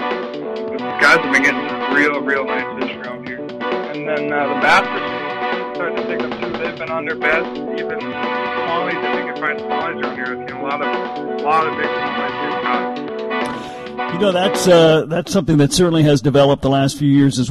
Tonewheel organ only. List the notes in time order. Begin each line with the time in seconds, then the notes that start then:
0.11 F#3
0.33 D3
0.45 A3
0.79 B2
0.90 A2
1.46 B2
1.58 D3
1.91 F#3
2.14 D3
2.26 A3
2.59 B2
2.71 A2
3.27 B2
3.38 D3
3.71 F#3
3.94 D3
4.06 A3
4.39 B2
4.51 A2
5.07 B2
5.19 D3
5.52 F#3
5.75 D3
5.87 A3
6.20 B2
6.32 A2
6.87 B2
6.99 D3
7.33 F#3
7.55 D3
7.67 A3
8.01 B2
8.12 A2
8.68 B2
8.80 D3
9.13 F#3
9.36 D3
9.48 A3
9.81 B2
9.93 A2
10.48 B2
10.60 D3
10.93 F#3
11.16 D3
11.28 A3
11.61 B2
11.73 A2
12.29 B2
12.41 D3
12.74 F#3
12.96 D3
13.08 A3
13.42 B2
13.53 A2
14.09 B2
14.21 D3
14.54 F#3
14.77 D3
14.88 A3